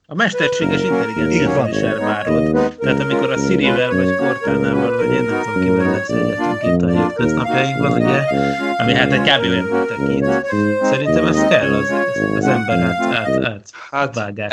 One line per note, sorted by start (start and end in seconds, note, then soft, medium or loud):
0.34 0.59 B4 medium
0.60 0.79 F#1 medium
0.60 1.46 A#4 medium
0.88 1.01 F#3 medium
0.88 1.02 A#3 soft
0.88 1.02 C#4 medium
1.16 1.52 D#2 medium
1.44 1.56 F#3 medium
1.44 1.57 A#3 medium
1.44 1.57 C#4 medium
1.44 1.66 C#5 medium
1.64 1.71 D#5 soft
1.72 1.90 G#1 medium
1.72 2.28 C#5 medium
1.99 2.11 G#3 soft
1.99 2.12 B3 medium
1.99 2.12 D#4 medium
2.25 2.63 D#2 medium
2.25 2.51 D#5 medium
2.54 2.66 G#3 medium
2.54 2.66 B3 medium
2.54 2.67 D#4 medium
2.54 2.67 B4 medium
2.80 3.00 C#2 medium
2.80 3.59 A#4 medium
3.09 3.21 G#3 medium
3.09 3.22 C#4 soft
3.09 3.22 F4 medium
3.35 3.71 C#2 medium
3.63 3.75 G#3 medium
3.63 3.76 C#4 soft
3.63 3.76 F4 medium
3.63 3.91 B4 medium
3.90 4.09 F#2 medium
3.90 4.47 C#5 medium
4.19 4.31 A#3 soft
4.19 4.31 C#4 medium
4.19 4.32 F#4 medium
4.42 4.81 C#2 medium
4.42 4.73 A#4 medium
4.72 4.86 A#3 soft
4.72 4.86 C#4 soft
4.72 4.87 F#4 medium
4.72 5.01 B4 medium
4.98 5.19 B1 medium
4.98 5.85 A#4 medium
5.30 5.42 B3 soft
5.30 5.42 D#4 soft
5.30 5.42 F#4 medium
5.56 5.92 F#2 medium
5.79 5.96 B3 medium
5.79 6.07 C#5 medium
5.84 5.96 D#4 soft
5.84 5.96 F#4 medium
6.09 6.28 A#1 medium
6.09 6.67 D5 medium
6.38 6.51 A#3 medium
6.38 6.51 D4 soft
6.38 6.52 F4 medium
6.62 7.02 F2 medium
6.62 6.75 D#5 medium
6.88 7.16 D5 medium
6.94 7.06 A#3 soft
6.94 7.07 D4 soft
6.94 7.07 F4 medium
7.17 7.38 D#2 medium
7.17 7.45 A#4 medium
7.45 7.61 A#3 medium
7.45 7.97 F5 medium
7.50 7.62 D#4 soft
7.50 7.61 F#4 medium
7.75 8.11 A#1 medium
8.00 8.15 A#3 medium
8.00 8.30 D#5 medium
8.04 8.16 D#4 medium
8.04 8.16 F#4 medium
8.27 8.49 C#2 medium
8.27 9.15 F5 loud
8.59 8.71 G#3 medium
8.59 8.71 C#4 medium
8.59 8.72 F4 medium
8.85 9.21 C#2 medium
9.10 9.38 C#5 medium
9.14 9.27 G#3 medium
9.14 9.27 C#4 medium
9.14 9.27 F4 medium
9.37 10.18 A#4 medium
9.42 9.60 F#2 medium
9.70 9.82 A#3 medium
9.70 9.83 C#4 medium
9.70 9.83 F#4 medium
9.97 10.33 C#2 medium
10.22 10.42 C#5 medium
10.26 10.38 A#3 medium
10.26 10.38 C#4 soft
10.26 10.39 F#4 medium
10.43 10.51 C#5 medium
10.48 10.70 G#2 medium
10.48 11.01 C5 medium
10.81 10.92 G#3 medium
10.81 10.93 C4 soft
10.81 10.93 D#4 medium
11.05 11.43 D#2 medium
11.05 11.31 D#5 medium
11.33 11.47 G#3 medium
11.33 11.47 C4 medium
11.33 11.48 D#4 medium
11.33 11.59 D#5 medium
11.61 11.79 C#2 medium
11.61 12.39 C#5 medium
11.88 12.01 G#3 medium
11.88 12.02 C#4 soft
11.88 12.02 F4 medium
12.16 12.51 G#1 medium
12.42 12.56 G#3 medium
12.42 12.56 C#4 medium
12.42 12.57 F4 medium
12.42 12.68 F#5 medium
12.69 12.88 F2 medium
12.69 13.26 F5 loud
12.99 13.10 A3 medium
12.99 13.11 C4 soft
12.99 13.11 F4 medium
13.24 13.45 C2 medium
13.24 13.37 D#5 medium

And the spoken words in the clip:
A mesterséges intelligenciát is elvárod. Tehát amikor a Sirivel, vagy Cortánával, vagy én nem tudom kivel beszélgetünk itt a hétköznapjainkban, ugye, ami hát egy kb. olyan, mint a kit, Szerintem ez kell az, az ember át, át, át hát vágás.